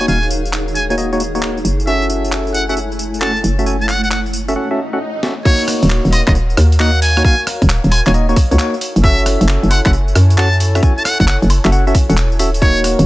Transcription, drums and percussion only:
0.01 tambourine soft
0.08 tambourine soft
0.23 tambourine soft
0.30 tambourine medium
0.45 tambourine soft
0.53 clap loud
0.53 tambourine soft
0.68 tambourine soft
0.75 tambourine medium
0.90 tambourine soft
0.98 tambourine soft
1.13 tambourine soft
1.20 tambourine medium
1.35 tambourine soft
1.42 clap loud
1.42 tambourine soft
1.57 tambourine soft
1.65 tambourine medium
1.80 tambourine soft
1.87 tambourine soft
2.02 tambourine soft
2.10 tambourine medium
2.25 tambourine soft
2.32 clap loud
2.32 tambourine soft
2.47 tambourine soft
2.54 tambourine medium
2.69 tambourine soft
2.77 tambourine soft
2.92 tambourine soft
2.99 tambourine medium
3.14 tambourine soft
3.22 clap loud
3.22 tambourine soft
3.37 tambourine soft
3.44 tambourine medium
3.59 tambourine soft
3.66 tambourine soft
3.81 tambourine soft
3.89 clap medium
3.89 tambourine medium
4.04 tambourine soft
4.11 clap loud
4.11 tambourine soft
4.26 tambourine soft
4.33 tambourine medium
4.48 tambourine soft
5.23 snare medium
5.45 kick loud
5.45 crash loud
5.45 tambourine soft
5.60 tambourine soft
5.68 cross-stick medium
5.68 open hi-hat loud
5.68 tambourine medium
5.83 closed hi-hat medium
5.83 tambourine soft
5.90 clap loud
5.90 tambourine soft
6.05 tambourine soft
6.13 open hi-hat loud
6.13 tambourine medium
6.13 high woodblock medium
6.27 kick loud
6.27 clap medium
6.27 closed hi-hat medium
6.27 tambourine soft
6.27 high woodblock medium
6.35 closed hi-hat soft
6.35 tambourine soft
6.50 tambourine soft
6.57 cross-stick medium
6.57 open hi-hat loud
6.57 tambourine medium
6.72 closed hi-hat medium
6.72 tambourine soft
6.80 clap loud
6.80 tambourine soft
6.95 tambourine soft
7.02 open hi-hat loud
7.02 tambourine medium
7.17 cross-stick medium
7.17 closed hi-hat medium
7.17 tambourine soft
7.24 kick loud
7.24 tambourine soft
7.39 tambourine soft
7.47 cross-stick medium
7.47 open hi-hat loud
7.47 tambourine medium
7.62 kick medium
7.62 closed hi-hat medium
7.62 tambourine soft
7.69 clap loud
7.69 tambourine soft
7.84 closed hi-hat soft
7.84 tambourine soft
7.92 open hi-hat loud
7.92 tambourine medium
7.92 high woodblock medium
8.07 clap medium
8.07 closed hi-hat medium
8.07 tambourine soft
8.14 closed hi-hat soft
8.14 tambourine soft
8.29 tambourine soft
8.36 kick loud
8.36 open hi-hat loud
8.36 tambourine medium
8.51 closed hi-hat medium
8.51 tambourine soft
8.59 clap loud
8.59 tambourine soft
8.74 tambourine soft
8.81 open hi-hat loud
8.81 tambourine medium
8.96 closed hi-hat medium
8.96 tambourine soft
9.04 kick loud
9.04 tambourine soft
9.19 tambourine soft
9.26 cross-stick medium
9.26 open hi-hat loud
9.26 tambourine medium
9.41 closed hi-hat medium
9.41 tambourine soft
9.48 clap loud
9.48 tambourine soft
9.63 tambourine soft
9.71 open hi-hat loud
9.71 tambourine medium
9.71 high woodblock medium
9.86 kick loud
9.86 clap medium
9.86 closed hi-hat medium
9.86 tambourine soft
9.86 high woodblock medium
9.93 closed hi-hat soft
9.93 tambourine soft
10.08 tambourine soft
10.15 cross-stick medium
10.15 open hi-hat loud
10.15 tambourine medium
10.30 closed hi-hat medium
10.30 tambourine soft
10.38 clap loud
10.38 tambourine soft
10.53 tambourine soft
10.60 open hi-hat loud
10.60 tambourine medium
10.75 cross-stick medium
10.75 closed hi-hat medium
10.75 tambourine soft
10.83 kick loud
10.83 tambourine soft
10.98 tambourine soft
11.05 cross-stick medium
11.05 open hi-hat loud
11.05 tambourine medium
11.20 kick medium
11.20 closed hi-hat medium
11.20 tambourine soft
11.28 clap loud
11.28 tambourine soft
11.42 closed hi-hat soft
11.42 tambourine soft
11.50 open hi-hat medium
11.50 tambourine medium
11.50 high woodblock medium
11.65 clap medium
11.65 closed hi-hat medium
11.65 tambourine soft
11.72 closed hi-hat soft
11.72 tambourine soft
11.87 tambourine soft
11.95 kick loud
11.95 open hi-hat loud
11.95 tambourine medium
12.10 closed hi-hat medium
12.10 tambourine soft
12.17 clap loud
12.17 tambourine soft
12.32 tambourine soft
12.39 open hi-hat loud
12.39 tambourine medium
12.54 closed hi-hat medium
12.54 tambourine soft
12.62 kick loud
12.62 tambourine soft
12.77 tambourine soft
12.84 cross-stick medium
12.84 open hi-hat loud
12.84 tambourine medium
12.99 closed hi-hat medium
12.99 tambourine soft

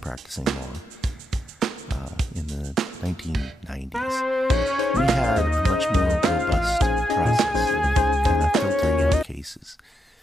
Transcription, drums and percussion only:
0.05 shaker soft
0.17 closed hi-hat medium
0.17 shaker soft
0.33 shaker medium
0.46 snare loud
0.46 clap medium
0.46 closed hi-hat medium
0.46 shaker medium
0.62 shaker soft
0.75 closed hi-hat medium
0.91 shaker soft
1.03 kick loud
1.03 closed hi-hat medium
1.03 shaker medium
1.20 shaker soft
1.32 kick medium
1.32 closed hi-hat medium
1.32 shaker soft
1.48 shaker medium
1.61 snare loud
1.61 clap medium
1.61 closed hi-hat medium
1.61 shaker medium
1.78 shaker medium
1.91 kick medium
1.91 closed hi-hat medium
2.06 shaker soft
2.19 kick loud
2.19 closed hi-hat medium
2.19 shaker medium
2.36 shaker soft
2.48 closed hi-hat medium
2.48 shaker soft
2.64 shaker soft
2.77 snare loud
2.77 clap medium
2.77 closed hi-hat medium
2.77 shaker medium
2.93 shaker medium
3.06 closed hi-hat medium
3.22 shaker soft
3.35 kick loud
3.35 crash medium
4.50 kick loud
4.50 crash loud
4.50 shaker medium
4.66 shaker medium
4.79 closed hi-hat medium
4.95 shaker medium
5.08 snare loud
5.08 clap loud
5.08 closed hi-hat medium
5.08 shaker medium
5.24 shaker medium
5.36 closed hi-hat medium
5.36 shaker medium
5.53 shaker medium
5.65 kick loud
5.65 closed hi-hat medium
5.65 shaker medium
5.82 shaker medium
5.94 kick loud
5.94 closed hi-hat medium
5.94 shaker medium
6.10 shaker medium
6.23 snare loud
6.23 clap loud
6.23 closed hi-hat loud
6.23 shaker medium
6.40 shaker medium
6.52 kick medium
6.52 closed hi-hat medium
6.68 shaker medium
6.81 kick loud
6.81 closed hi-hat medium
6.81 shaker medium
6.97 shaker medium
7.10 closed hi-hat medium
7.26 shaker medium
7.39 snare loud
7.39 clap loud
7.39 closed hi-hat medium
7.39 shaker medium
7.55 shaker medium
7.67 closed hi-hat medium
7.67 shaker medium
7.83 shaker soft
7.96 kick loud
7.96 closed hi-hat medium
7.96 shaker medium
8.13 shaker medium
8.25 kick loud
8.25 closed hi-hat medium
8.25 shaker medium
8.41 shaker medium
8.54 snare loud
8.54 clap loud
8.54 closed hi-hat loud
8.54 shaker medium
8.70 shaker medium
8.83 closed hi-hat medium
8.99 shaker soft
9.12 kick loud
9.12 closed hi-hat medium
9.12 shaker medium

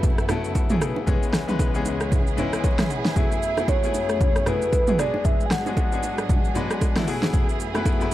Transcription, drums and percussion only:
0.03 kick loud
0.03 low conga medium
0.03 shaker medium
0.18 cross-stick medium
0.18 shaker soft
0.29 cross-stick loud
0.29 low bongo medium
0.29 low conga medium
0.29 shaker medium
0.44 shaker medium
0.55 kick medium
0.55 high bongo medium
0.55 shaker medium
0.70 mid tom loud
0.70 shaker medium
0.81 cross-stick medium
0.81 high bongo medium
0.81 shaker medium
0.96 low bongo medium
1.07 kick loud
1.07 low conga medium
1.07 shaker medium
1.23 shaker medium
1.33 cross-stick medium
1.33 snare medium
1.33 shaker loud
1.48 mid tom medium
1.48 low bongo medium
1.48 shaker medium
1.59 kick medium
1.59 high bongo medium
1.59 shaker medium
1.75 shaker medium
1.85 low bongo medium
1.85 shaker loud
2.00 cross-stick medium
2.00 shaker soft
2.12 kick loud
2.12 low conga medium
2.12 shaker medium
2.27 shaker soft
2.38 low bongo medium
2.38 low conga medium
2.38 shaker medium
2.53 cross-stick medium
2.53 shaker medium
2.64 kick medium
2.64 high bongo medium
2.64 shaker medium
2.78 cross-stick loud
2.78 snare medium
2.78 mid tom loud
2.78 shaker medium
2.90 high bongo medium
2.90 shaker medium
3.05 snare medium
3.05 low bongo medium
3.05 shaker soft
3.16 kick loud
3.16 low conga medium
3.16 shaker medium
3.32 shaker medium
3.43 shaker loud
3.57 cross-stick medium
3.57 low bongo medium
3.57 shaker medium
3.68 kick medium
3.68 high bongo medium
3.68 shaker medium
3.84 shaker medium
3.94 low bongo medium
3.94 shaker loud
4.09 cross-stick medium
4.09 shaker soft
4.21 kick loud
4.21 low conga medium
4.21 shaker medium
4.36 cross-stick medium
4.36 shaker soft
4.46 cross-stick medium
4.46 low bongo medium
4.46 low conga medium
4.46 shaker medium
4.62 shaker medium
4.73 kick medium
4.73 high bongo medium
4.73 shaker medium
4.87 mid tom medium
4.87 shaker medium
4.99 cross-stick medium
4.99 high bongo medium
4.99 shaker medium
5.14 low bongo medium
5.25 kick loud
5.25 low conga medium
5.25 shaker medium
5.40 shaker medium
5.51 cross-stick medium
5.51 snare medium
5.51 shaker loud
5.66 low bongo medium
5.66 shaker medium
5.77 kick medium
5.77 high bongo medium
5.77 shaker medium
5.92 shaker soft
6.03 low bongo medium
6.03 shaker loud
6.18 cross-stick medium
6.18 shaker medium
6.29 kick loud
6.29 low conga medium
6.29 shaker medium
6.45 shaker soft
6.55 low bongo medium
6.55 low conga medium
6.55 shaker medium
6.71 cross-stick medium
6.71 shaker medium
6.81 kick medium
6.81 high bongo medium
6.81 shaker medium
6.96 cross-stick loud
6.96 snare medium
6.96 mid tom medium
6.96 shaker medium
7.08 open hi-hat medium
7.08 high bongo medium
7.08 shaker medium
7.23 snare medium
7.23 low bongo medium
7.34 kick loud
7.34 low conga medium
7.34 shaker medium
7.49 shaker medium
7.60 shaker medium
7.75 cross-stick medium
7.75 low bongo medium
7.75 shaker medium
7.85 kick medium
7.85 high bongo medium
7.85 shaker medium
8.01 shaker soft

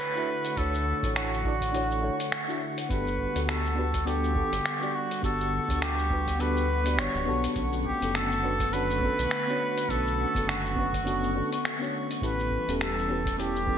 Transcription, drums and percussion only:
0.00 shaker medium
0.16 shaker soft
0.45 closed hi-hat medium
0.45 shaker medium
0.57 kick loud
0.57 closed hi-hat soft
0.57 shaker medium
0.75 shaker soft
1.03 kick loud
1.03 closed hi-hat soft
1.03 shaker medium
1.16 finger snap medium
1.16 closed hi-hat soft
1.16 shaker medium
1.34 shaker soft
1.45 kick medium
1.61 kick medium
1.61 closed hi-hat medium
1.61 shaker medium
1.75 closed hi-hat soft
1.75 shaker soft
1.92 shaker soft
2.20 closed hi-hat medium
2.20 shaker medium
2.32 finger snap loud
2.32 closed hi-hat soft
2.32 shaker medium
2.49 shaker soft
2.78 closed hi-hat medium
2.78 shaker medium
2.90 kick loud
2.90 closed hi-hat soft
2.90 shaker medium
3.08 shaker soft
3.19 kick medium
3.36 closed hi-hat soft
3.36 shaker medium
3.49 finger snap medium
3.49 closed hi-hat soft
3.49 shaker medium
3.66 shaker soft
3.94 kick loud
3.94 closed hi-hat medium
3.94 shaker medium
4.07 closed hi-hat soft
4.07 shaker medium
4.24 shaker soft
4.36 kick loud
4.53 closed hi-hat medium
4.53 shaker medium
4.66 finger snap medium
4.66 closed hi-hat soft
4.66 shaker medium
4.82 shaker soft
5.11 closed hi-hat medium
5.11 shaker medium
5.23 kick loud
5.23 closed hi-hat soft
5.23 shaker medium
5.41 shaker soft
5.69 kick loud
5.69 closed hi-hat soft
5.69 shaker medium
5.82 finger snap medium
5.82 closed hi-hat soft
5.82 shaker medium
5.99 shaker soft
6.10 kick medium
6.27 kick medium
6.27 closed hi-hat medium
6.27 shaker medium
6.40 closed hi-hat soft
6.40 shaker soft
6.57 shaker soft
6.86 closed hi-hat medium
6.86 shaker medium
6.99 finger snap medium
6.99 closed hi-hat soft
6.99 shaker medium
7.15 shaker soft
7.44 closed hi-hat medium
7.44 shaker medium
7.56 kick loud
7.56 closed hi-hat soft
7.56 shaker medium
7.73 shaker soft
7.85 kick medium
8.02 closed hi-hat soft
8.02 shaker medium
8.15 finger snap medium
8.15 closed hi-hat soft
8.15 shaker medium
8.32 shaker soft
8.60 kick medium
8.60 closed hi-hat soft
8.60 shaker medium
8.73 closed hi-hat soft
8.73 shaker soft
8.91 shaker soft
9.02 kick loud
9.19 closed hi-hat medium
9.19 shaker medium
9.31 finger snap medium
9.31 closed hi-hat soft
9.31 shaker medium
9.49 shaker soft
9.78 closed hi-hat medium
9.78 shaker medium
9.89 kick loud
9.89 closed hi-hat soft
9.89 shaker soft
10.08 shaker soft
10.35 kick medium
10.35 closed hi-hat soft
10.35 shaker medium
10.49 finger snap medium
10.49 closed hi-hat soft
10.49 shaker medium
10.66 shaker soft
10.77 kick medium
10.93 kick medium
10.93 closed hi-hat medium
10.93 shaker medium
11.07 closed hi-hat soft
11.07 shaker soft
11.24 shaker soft
11.53 closed hi-hat medium
11.53 shaker medium
11.65 finger snap medium
11.65 closed hi-hat soft
11.65 shaker medium
11.83 shaker soft
12.11 closed hi-hat medium
12.11 shaker medium
12.22 kick loud
12.22 closed hi-hat soft
12.22 shaker medium
12.40 shaker soft
12.51 kick medium
12.69 closed hi-hat soft
12.69 shaker medium
12.81 finger snap medium
12.81 closed hi-hat soft
12.81 shaker soft
12.99 shaker soft
13.26 kick loud
13.26 closed hi-hat medium
13.26 shaker medium
13.40 closed hi-hat soft
13.40 shaker soft
13.56 shaker soft
13.67 kick medium

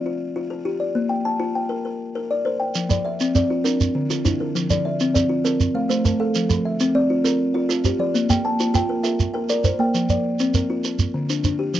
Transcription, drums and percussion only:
2.75 shekere medium
2.90 shekere medium
3.20 shekere medium
3.35 shekere medium
3.65 shekere medium
3.81 shekere medium
4.10 shekere medium
4.25 shekere medium
4.56 shekere medium
4.70 shekere medium
5.00 shekere medium
5.16 shekere medium
5.45 shekere medium
5.60 shekere medium
5.90 shekere medium
6.05 shekere medium
6.35 shekere medium
6.50 shekere medium
6.80 shekere medium
7.25 shekere medium
7.70 shekere medium
7.85 shekere medium
8.15 shekere medium
8.30 shekere medium
8.60 shekere medium
8.75 shekere medium
9.04 shekere medium
9.20 shekere medium
9.49 shekere medium
9.64 shekere medium
9.95 shekere medium
10.09 shekere medium
10.39 shekere medium
10.54 shekere medium
10.84 shekere medium
10.99 shekere medium
11.30 shekere medium
11.44 shekere medium
11.74 shekere soft

